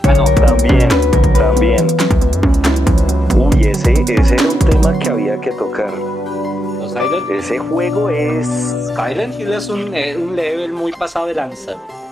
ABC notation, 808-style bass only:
X:1
M:4/4
L:1/16
Q:1/4=138
K:Bm
V:1 name="808-style bass" clef=bass
B,,,3 B,,,3 B,,2 D,,2 B,,,6 | z3 C,,2 F,, C,,4 C,,4 F,,,2 | z16 | z16 |
z16 | z16 |]